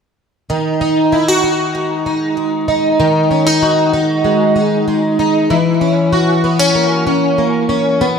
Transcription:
0.50 D#3
0.81 D#4
1.12 E4
1.28 F#4
1.44 D#4
1.75 G#3
2.06 D#4
2.37 G#3
2.68 D#4
3.00 D#3
3.31 C#4
3.47 D#4
3.62 F#4
3.93 D#4
4.24 G#3
4.56 D#4
4.88 G#3
5.19 D#4
5.50 E3
5.81 C#4
6.13 F#4
6.44 B3
6.59 C#4
6.75 A#3
7.07 C#4
7.38 A#3
7.69 C#4
8.01 B3

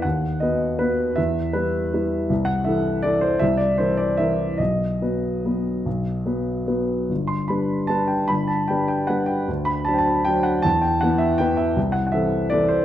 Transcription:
0.02 D#2 F#5
0.40 B3 F#4 B4 D#5
0.79 B3 F#4 B4
1.16 E2 E5
1.53 G3 E4 B4
1.94 G3 E4 B4
2.30 C2
2.45 F#5
2.64 E3 E4 A4 E5
3.03 E3 E4 A4 D5
3.21 C5
3.39 C2 E5
3.57 D5
3.78 E3 E4 A#4 C5
3.97 D5
4.17 E3 E4 A#4 E5
4.58 B1 D#5
5.01 F#3 B3 B4
5.45 F#3 B3 B4
5.86 B1
6.26 F#3 B3 B4
6.67 F#3 B3 B4
7.09 G1
7.27 C6
7.48 G3 D4 B4 B5
7.87 G3 D4 B4 A5
8.07 G5
8.28 G1 B5
8.48 A5
8.68 G3 D4 B4 G5
8.88 G5
9.07 G3 D4 B4 F#5
9.26 G5
9.48 D2
9.65 B5
9.85 F#3 D4 C5 A5
9.94 G5
9.98 A5
10.25 F#3 D4 C5 G5
10.43 F#5
10.62 E2 A5
10.81 G5
11.01 E3 B3 B4 F#5
11.18 E5
11.38 E3 B3 B4 G5
11.57 E5
11.76 C2
11.92 F#5
12.07 F#5
12.12 E3 C4 A4 E5
12.50 E3 C4 A4 D5
12.68 C5

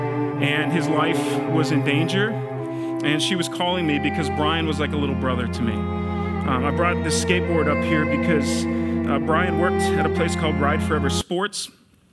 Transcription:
Already playing: B2 D3 D4 G4
0.37 C3 D3 C4 G#4
1.48 C3
2.60 E4
3.67 F2 F3 G#3 G4
4.63 F3 G#3 F4
5.55 F3 G#3 G#4
6.52 E3 A#3 A#4
7.44 E3 A#3 C5
9.26 F2 F3 G#3 G4
10.16 F3 G#3 F4
11.06 F3 G#3 G#4

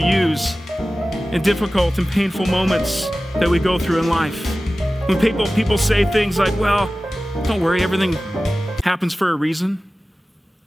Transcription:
Already playing: C2
0.00 D3 F3 A3 A#3 F5, ride
0.11 G2, kick, ride
0.45 D#2, kick, hi-hat pedal, ride
0.67 D#5, ride
0.78 D2 D3 F3 A3 A#3, kick
0.97 D#5
1.01 E5
1.12 C2 D3 E3 G3 A#3, kick, ride
1.45 A#1 D3 E3 G3 C4, kick, hi-hat pedal, ride
1.66 ride
1.78 C2, kick, hi-hat pedal, ride
2.00 ride
2.11 F1, kick, ride
2.33 C3 D#3 G3 A3 G4
2.45 A1 C5, kick, hi-hat pedal, ride
2.67 D#5, snare
2.79 A#1 C3 D#3 G3 C4, kick, ride
2.83 D5
3.02 C#5
3.12 C2 C5, kick, ride
3.35 C3 D#3 G3 A3 D#5
3.45 D2, kick, hi-hat pedal, ride
3.57 C2
3.68 A1
3.79 D#2 C3 D#3 G3 C4, kick, hi-hat pedal, ride
3.90 snare
4.01 muted upright bass stroke, snare
4.11 F2 C3 D#3 G3 A3, kick, ride
4.33 muted upright bass stroke
4.44 D2, kick, snare, hi-hat pedal, ride
4.66 muted upright bass stroke, kick, ride
4.78 C2 D#5, kick, ride
5.01 C#5
5.11 A#1 D#3 F#3 A3 C#4 C5, kick, ride
5.34 D3 F3 G#3 C4 A#4
5.45 G#1 G4, kick, hi-hat pedal, ride
5.66 A#4, kick, ride
5.78 G1 G#4, kick, hi-hat pedal, ride
6.02 F4
6.12 F1 G4, kick, ride
6.36 A4
6.45 A1 D#3 G3 A3 C4 G#4, kick, hi-hat pedal, ride
6.69 A#4
6.78 A#1, kick, ride
6.82 A4
7.04 C5
7.11 C2, kick, ride
7.16 A#4
7.35 D#3 G3 A#3 D4
7.44 D#2 G4, kick, ride
7.68 A#4, muted upright bass stroke
7.78 F2 D#3 G3 A3 C4 A4, kick, hi-hat pedal, ride
8.00 B4, ride
8.11 A#2 C5, kick, ride
8.25 G#2
8.34 F2 D3 F3 G#3 C4 D5
8.45 G#2 A#4, kick, hi-hat pedal, ride
8.68 C5

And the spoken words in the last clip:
use in difficult and painful moments that we go through in life. When people, people say things like, well, don't worry, everything happens for a reason.